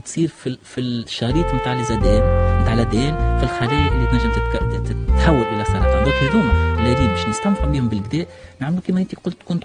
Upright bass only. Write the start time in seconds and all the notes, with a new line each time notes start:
1.30 F1
1.89 C2
2.01 F1
2.72 F1
3.19 A#1
3.78 F2
3.89 A#1
4.61 A#1
5.08 C2
5.68 G2
5.80 C2
6.51 E2
6.99 F2
7.59 C2
7.71 F2
8.43 F2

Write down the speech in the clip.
تصير في في الشريط نتاع لي زادين نتاع الادين في الخلايا اللي تنجم تتك... تتحول إلى سرطان. دوك هذوما اللي باش نستنفعوا بهم بالكدا نعملوا كما أنت قلت كنت